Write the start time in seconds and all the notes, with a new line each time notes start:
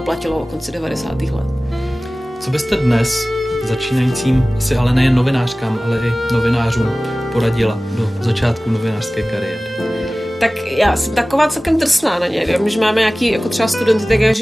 Already playing: A#1 D#3 A#3 C4 D4 F4 G4
0.29 A1
0.86 D#3 G3 A3 C4 G4
1.09 C2
1.71 F4
1.90 D2
2.02 F#4
2.53 A4
2.70 A1
3.51 G1
3.62 G4
4.10 F3 G3 A#3 D4 G4
4.33 G#1
4.95 F4
5.15 A#1
5.22 G4
5.75 A#4
5.96 D2
6.76 C2 E3 A#3
6.80 C4 D4 A4
6.85 G4
7.58 G2
8.20 G4
8.40 E2
8.49 A4
9.00 C5
9.22 A2
9.78 F3 A3 C4 E4 A4
10.02 F2
10.12 A4
10.84 D2 A3 C4 E4 F4 G4
11.66 E2
12.45 F2 F3 A3 C4 E4 A4
13.28 G2 F3 G#3 B3 D4 G4
13.74 B4
13.99 G4
14.09 C2
14.18 G#4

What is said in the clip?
platilo o konci 90. let. Co byste dnes začínajícím, asi ale nejen novinářkám, ale i novinářům poradila do začátku novinářské kariéry? tak já jsem taková celkem drsná na ně. Když máme nějaký jako třeba studenty, tak já,